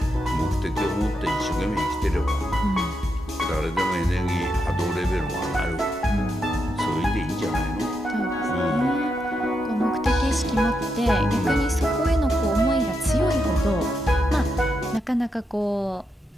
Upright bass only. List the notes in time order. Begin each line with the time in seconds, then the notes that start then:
0.02 B1
0.40 F#2
0.65 B1
1.52 B1
1.78 C#2
2.03 C#2
2.42 G#1
2.67 C#2
4.04 F#2
4.42 C#2
4.67 F#2
6.05 G#2
6.43 D#2
6.67 G#2
10.06 C#2
10.45 C#3
11.06 G#1
11.33 C#2
11.70 C#2
11.82 C#3
12.06 C#2
12.45 C#3
13.06 G#1
13.32 C#2
13.71 C#2
13.83 C#3
14.07 C#2
14.45 C#3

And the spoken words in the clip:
目的を持って一生懸命生きてれば、うん、誰でもエネルギー波動レベルも上がる、うん、そういうんでいいんじゃないの？そうですね、うん、こう目的意識持って逆にそこへのこう思いが強いほど、うん、まあなかなかこ